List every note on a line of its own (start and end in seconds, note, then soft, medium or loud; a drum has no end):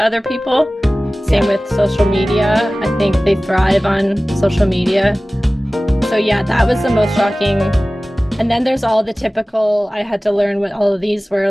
0.26 0.53 C5 medium
0.55 0.85 A#4 medium
0.83 1.09 C#2 medium
0.83 1.66 C4 soft
0.83 1.66 D#4 soft
0.83 1.66 F4 medium
0.83 1.43 G#4 medium
0.83 kick loud
0.83 closed hi-hat medium
1.13 closed hi-hat medium
1.28 1.40 C2 medium
1.28 kick medium
1.28 closed hi-hat soft
1.41 1.71 C5 medium
1.41 snare medium
1.41 closed hi-hat medium
1.69 1.96 C2 medium
1.69 2.00 A#4 medium
1.69 closed hi-hat medium
1.86 closed hi-hat soft
1.98 2.24 A#1 medium
1.98 2.38 G#3 medium
1.98 2.14 D4 medium
1.98 2.38 D4 soft
1.98 2.28 F#4 medium
1.98 2.29 G#4 medium
1.98 2.14 A#4 medium
1.98 kick medium
1.98 closed hi-hat medium
2.14 2.27 C4 medium
2.14 2.27 G#4 medium
2.14 closed hi-hat soft
2.27 2.53 A#1 medium
2.27 2.42 A#3 medium
2.27 2.42 F#4 medium
2.27 2.59 F#4 medium
2.27 closed hi-hat medium
2.42 2.70 F#3 medium
2.42 2.70 D4 medium
2.42 closed hi-hat soft
2.55 2.87 A#4 medium
2.55 snare medium
2.55 closed hi-hat medium
2.71 3.12 D3 soft
2.71 3.12 A#3 medium
2.84 3.11 D2 medium
2.84 3.15 C5 medium
2.84 closed hi-hat medium
2.99 closed hi-hat soft
3.13 3.39 D#2 medium
3.13 3.53 F#3 soft
3.13 3.54 C#4 soft
3.13 3.54 F4 soft
3.13 3.97 C#5 medium
3.13 kick medium
3.13 closed hi-hat medium
3.43 muted fingered electric bass stroke soft
3.43 closed hi-hat medium
3.57 3.94 C#2 medium
3.57 kick medium
3.57 closed hi-hat soft
3.71 snare medium
3.71 closed hi-hat medium
3.99 muted fingered electric bass stroke soft
3.99 closed hi-hat medium
4.16 4.28 D#2 medium
4.16 closed hi-hat soft
4.28 4.54 G#1 medium
4.28 5.40 F#3 soft
4.28 5.40 A#3 soft
4.28 5.40 C4 soft
4.28 5.40 F4 medium
4.28 closed hi-hat medium
4.57 4.82 A#1 medium
4.57 kick medium
4.57 closed hi-hat medium
4.72 closed hi-hat soft
4.86 snare medium
4.86 closed hi-hat medium
5.02 5.14 C2 medium
5.02 closed hi-hat soft
5.15 closed hi-hat medium
5.29 5.43 C2 medium
5.29 closed hi-hat soft
5.43 5.69 C#2 loud
5.43 kick loud
5.43 closed hi-hat medium
5.72 6.55 F3 medium
5.72 6.55 C4 soft
5.72 6.55 D#4 medium
5.72 6.03 A#4 medium
5.72 closed hi-hat medium
5.88 6.00 C2 medium
5.88 kick medium
5.88 closed hi-hat soft
6.02 6.61 C5 medium
6.02 snare loud
6.02 closed hi-hat loud
6.30 6.80 C2 medium
6.30 closed hi-hat medium
6.46 closed hi-hat soft
6.59 7.18 F5 loud
6.59 kick medium
6.59 closed hi-hat medium
6.74 6.87 F3 medium
6.74 6.87 C#4 medium
6.87 7.13 G#1 medium
6.87 7.03 G#3 medium
6.87 7.02 F4 medium
6.87 closed hi-hat medium
7.02 7.30 C4 medium
7.02 7.30 G#4 medium
7.02 closed hi-hat soft
7.16 7.62 D#5 medium
7.16 snare medium
7.16 closed hi-hat medium
7.31 8.14 D#4 medium
7.31 closed hi-hat soft
7.45 7.83 G1 medium
7.45 closed hi-hat medium
7.60 9.29 C#5 medium
7.60 closed hi-hat soft
7.73 8.14 C3 soft
7.73 8.13 F3 soft
7.73 8.14 D#4 medium
7.73 kick loud
7.73 closed hi-hat medium
8.03 muted fingered electric bass stroke soft
8.03 closed hi-hat medium
8.17 8.54 G#1 medium
8.17 kick medium
8.17 closed hi-hat soft
8.31 snare loud
8.31 closed hi-hat medium
8.60 muted fingered electric bass stroke soft
8.60 closed hi-hat medium
8.76 8.87 C#2 medium
8.76 closed hi-hat soft
8.88 closed hi-hat medium
9.04 muted fingered electric bass stroke soft
9.17 9.42 C2 medium
9.17 kick medium
9.17 closed hi-hat medium
9.33 closed hi-hat soft
9.46 snare medium
9.46 closed hi-hat medium
9.75 open hi-hat medium
9.90 closed hi-hat soft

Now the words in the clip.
other people. Same yeah. with social media. I think they thrive on social media. So yeah, that was the most shocking. And then there's all the typical I had to learn what all of these were